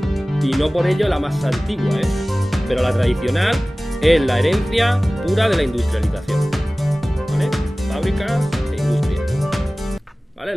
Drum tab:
CC |----------------|x---------------|----------------|----------------|
HH |-x-x-x-x-x-x-x-x|x-o-x-o-x-o-x-o-|x-o-x-o-x-o-x-o-|x-o-x-o-x-o-x-o-|
SH |----------------|xxxxxxxxxxxxxxxx|xxxxxxxxxxxxxxxx|xxxxxxxxxxxxxxxx|
CP |----x-------x---|----x-------x---|----x-------x---|----x-------x---|
SD |----o-------o---|----o-------o---|----o-------o---|----o-------o---|
BD |o---o---o---o---|o---o---o---o---|o---o---o---o---|o---o---o---o---|

CC |----------------|
HH |x-o-x-o-x-o-x-o-|
SH |xxxxxxxxxxxxxxxx|
CP |----x-------x---|
SD |----o-------o---|
BD |o---o---o---o---|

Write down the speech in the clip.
y no por ello la más antigua, ¿eh? Pero la tradicional es la herencia pura de la industrialización, ¿vale? Fábricas e industria, ¿vale?